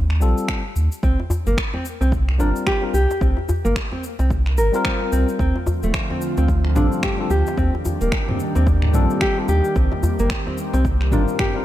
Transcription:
Already playing: sub bass D#2
0.10 finger snap
0.20 sub bass A#1, tine electric piano G3 C4 F4 A4, shaker
0.38 shaker
0.48 finger snap, kick, shaker
0.76 sub bass D#2, shaker
0.92 shaker
1.03 sub bass C2, nylon-string guitar C4, kick, shaker
1.20 djembe slap, djembe tone
1.30 djembe tone, djembe bass, shaker
1.46 sub bass G1, nylon-string guitar A#3, shaker
1.58 finger snap, kick, shaker
1.74 nylon-string guitar C4, djembe tone
1.85 shaker
2.01 sub bass C2, nylon-string guitar C4, djembe slap, shaker
2.12 kick, shaker
2.29 finger snap, djembe tone
2.38 sub bass G1, tine electric piano G3 C4 F4 A#4, nylon-string guitar D4, djembe slap, shaker
2.56 shaker
2.67 nylon-string guitar G4, finger snap, kick, shaker
2.81 tine electric piano G3 C4 F4 A#4
2.94 sub bass C2, nylon-string guitar G4, shaker
3.11 djembe slap, shaker
3.21 sub bass C2, nylon-string guitar C4, kick, shaker
3.37 djembe slap, djembe tone
3.49 djembe tone, djembe bass, shaker
3.65 sub bass G1, nylon-string guitar A#3, djembe slap, shaker
3.76 finger snap, kick, shaker
3.92 nylon-string guitar C4, djembe tone
4.04 shaker
4.19 sub bass C2, nylon-string guitar C4, djembe slap, shaker
4.30 kick, shaker
4.46 finger snap
4.57 sub bass G1, nylon-string guitar A#4, shaker
4.72 tine electric piano G3 C4 F4 A#4, shaker
4.85 nylon-string guitar C4, finger snap, kick, shaker
5.12 sub bass C2, nylon-string guitar C4, shaker
5.29 shaker
5.39 sub bass D2, analog synth pad D3 F3 A3 C4 F4, nylon-string guitar C4, kick, shaker
5.55 djembe slap, djembe tone
5.66 djembe tone, djembe bass, shaker
5.83 sub bass D1, nylon-string guitar A3, shaker
5.94 finger snap, kick, shaker
6.10 nylon-string guitar C4, djembe tone
6.21 shaker
6.37 sub bass D2, nylon-string guitar C4, djembe slap, shaker
6.48 kick, shaker
6.65 finger snap, djembe tone
6.75 sub bass A1, tine electric piano G3 C4 F4 A4, nylon-string guitar D4, mid tom, djembe slap, shaker
6.92 shaker
7.03 nylon-string guitar G4, finger snap, kick, mid tom, shaker
7.18 tine electric piano G3 C4 F4 A4
7.30 sub bass D2, nylon-string guitar G4, shaker
7.47 djembe slap, shaker
7.58 sub bass D#2, analog synth pad D#3 G3 A#3 D4 G4, nylon-string guitar C4, kick, shaker
7.75 djembe slap, djembe tone
7.85 djembe tone, djembe bass, shaker
8.01 sub bass D#1, nylon-string guitar A#3, djembe slap, shaker
8.12 finger snap, kick, shaker
8.28 nylon-string guitar C4, mid tom, djembe tone
8.40 shaker
8.55 sub bass D#2, nylon-string guitar C4, djembe slap, shaker
8.67 kick, shaker
8.82 finger snap, mid tom
8.93 sub bass A#1, tine electric piano G3 C4 F4 A4, nylon-string guitar D4, mid tom, shaker
9.10 shaker
9.21 nylon-string guitar G4, finger snap, kick, shaker
9.36 tine electric piano G3 C4 F4 A4
9.48 sub bass D#2, nylon-string guitar G4, shaker
9.65 shaker
9.76 sub bass C2, nylon-string guitar C4, analog synth pad C4, kick, shaker
9.92 djembe slap, djembe tone
10.03 djembe tone, djembe bass, shaker
10.19 sub bass G1, nylon-string guitar A#3, shaker
10.30 finger snap, kick, shaker
10.47 nylon-string guitar C4, djembe tone
10.58 shaker
10.73 sub bass C2, nylon-string guitar C4, djembe slap, shaker
10.85 kick, shaker
11.01 finger snap, djembe tone
11.11 sub bass G1, tine electric piano G3 C4 F4 A#4, nylon-string guitar D4, mid tom, djembe slap, shaker
11.28 shaker
11.39 nylon-string guitar G4, finger snap, kick, mid tom, shaker
11.54 tine electric piano G3 C4 F4 A#4

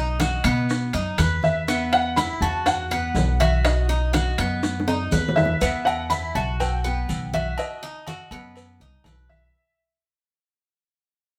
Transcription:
Already playing: upright bass B1, cuban tres D#4, felt piano D#5
0.20 cuban tres F#4, high bongo, high conga, high timbale, maracas
0.44 upright bass B2, cuban tres B3, high bongo, high conga, high timbale, maracas
0.68 high bongo, high conga, maracas
0.93 upright bass F#2, cuban tres D#4, high bongo, high conga, high timbale, maracas
1.18 upright bass E2, cuban tres B4, high bongo, low bongo, high conga, high timbale, maracas
1.43 felt piano E5, high conga, maracas
1.68 cuban tres B3, high bongo, high conga, maracas
1.92 felt piano F#5, high bongo, high conga, high timbale, maracas
2.16 cuban tres E4, felt piano B5, high bongo, high conga, high timbale, maracas
2.41 upright bass E2, cuban tres F#4, felt piano A5, high bongo, high conga, maracas
2.66 felt piano F#5, high bongo, high conga, low conga, high timbale, maracas
2.91 cuban tres B3, high bongo, high conga, low conga, high timbale, maracas
3.15 upright bass B1, high bongo, low bongo, high conga, low timbale, maracas
3.40 cuban tres F#4, felt piano E5, high conga, high timbale, maracas
3.65 felt piano D#5, high bongo, high conga, high timbale, maracas
3.89 cuban tres D#4, high bongo, high conga, maracas
4.13 cuban tres F#4, high bongo, high conga, high timbale, maracas
4.38 upright bass F#2, cuban tres B3, high bongo, high conga, high timbale, maracas
4.63 high bongo, high conga, maracas
4.80 high bongo
4.88 cuban tres D#4, high conga, high timbale, maracas
5.11 upright bass E2, cuban tres B4, low bongo, high conga, high timbale, maracas
5.29 low bongo
5.36 felt piano E5, high conga, low timbale, maracas
5.45 low bongo
5.61 upright bass E2, cuban tres B3, cowbell, low agogo, maracas
5.85 felt piano F#5, high conga, low agogo, maracas
6.10 cuban tres E4, felt piano B5, cowbell, high conga, maracas
6.35 upright bass B1, cuban tres F#4, felt piano A5, high conga, maracas
6.60 felt piano G5, cowbell, high conga, low conga, low agogo, maracas
6.84 cuban tres B3, high conga, low conga, maracas
7.09 upright bass B1, cowbell, high conga, low agogo, maracas
7.33 cuban tres F#4, felt piano E5, cowbell, high conga, maracas
7.58 felt piano D#5, cowbell, high conga, low agogo, maracas
7.83 cuban tres D#4, high conga, maracas
8.07 cuban tres F#4, cowbell, high conga, low agogo, maracas
8.31 upright bass F#2, cuban tres B3, high conga, low agogo, maracas
8.56 cowbell, high conga, low agogo, maracas
8.80 upright bass C2, cuban tres D#4, high conga, maracas
9.04 upright bass B1, cuban tres B4, cowbell, high conga, low timbale, low agogo, maracas
9.29 felt piano E5, high conga, maracas

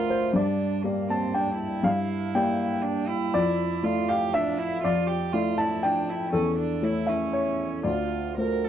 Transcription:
Already playing: upright piano D2 A3 F4 A#4 C5 D5 E5, cello F4
0.10 upright piano C5
0.33 upright piano G2 D5, cello D4
0.84 upright piano A#3 G4 D5, cello A#3
1.09 cello C4, upright piano A5
1.34 cello D4, upright piano G5
1.59 cello E4
1.83 upright piano G2 F5
2.35 upright piano A#3 G4 D5 G5
2.82 cello D4
3.08 cello E4
3.34 upright piano F2 D5
3.83 upright piano A3 E4 D5, cello F4
4.09 cello G4, upright piano F5
4.33 cello D4, upright piano E5
4.58 cello E4
4.83 upright piano F2 D5, cello F4
5.07 cello G4
5.33 upright piano A3 E4 D5, cello F4
5.58 cello E4, upright piano A5
5.83 cello D4, upright piano G5
6.09 cello E4
6.33 upright piano E2 A4, cello C#4
6.58 cello D4
6.82 upright piano A3 E4 C#5, cello E4
7.07 cello C#4, upright piano E5
7.33 upright piano C#5
7.83 upright piano D2 D5, cello F4
8.38 upright piano A3 F4 C5, cello A#4
8.64 cello A4

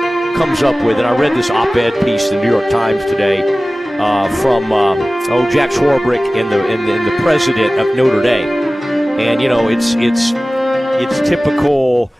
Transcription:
Already playing: horsehead fiddle F4
0.02 lute A#3 F4
0.22 lute A#3 F4
0.41 lute F3 C4, horsehead fiddle D4
0.80 lute F3 C4, horsehead fiddle C4
0.98 lute F3 C4
1.17 lute F3 C4, horsehead fiddle F4
1.56 lute F3 C4, horsehead fiddle A#4
1.74 lute F3 C4
1.94 lute G3 D4, horsehead fiddle G4
2.32 lute G3 D4
2.51 lute G3 D4
2.70 lute G3 D4
3.09 lute G3 D4
3.28 lute G3 D4
3.47 lute F3 C4, horsehead fiddle F4
3.85 lute F3 C4, horsehead fiddle D4
4.05 lute F3 C4
4.24 lute F3 C4, horsehead fiddle G4
4.62 lute F3 C4, horsehead fiddle G4
4.81 lute F3 C4
4.99 lute A#3 F4, horsehead fiddle F4
5.38 lute A#3 F4
5.57 lute A#3 F4
5.69 horsehead fiddle G4
5.75 lute A#3 F4, horsehead fiddle F4
6.14 lute A#3 F4, horsehead fiddle G4
6.33 lute A#3 F4
6.51 lute F3 C4, horsehead fiddle F4
6.89 lute F3 C4
7.08 lute F3 C4
7.27 lute F3 C4, horsehead fiddle F4
7.66 lute F3 C4, horsehead fiddle G4
7.84 lute F3 C4
8.05 lute G3 D4, horsehead fiddle F4
8.42 lute G3 D4
8.56 horsehead fiddle D4
8.62 lute G3 D4
8.81 lute G3 D4
9.07 horsehead fiddle C4
9.20 lute G3 D4
9.39 lute G3 D4
9.51 horsehead fiddle C4
9.58 lute F3 C4, horsehead fiddle A#3
9.97 lute F3 C4
10.16 lute F3 C4
10.34 lute F3 C4, horsehead fiddle C4
10.73 lute F3 C4
10.92 lute F3 C4
11.11 lute G3 D4, horsehead fiddle D4, frame drum
11.50 lute G3 D4

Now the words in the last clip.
comes up with and i read this op-ed piece in the new york times today uh, from uh, oh jack swarbrick and the, and the and the president of notre dame. And you know it's it's it's typical.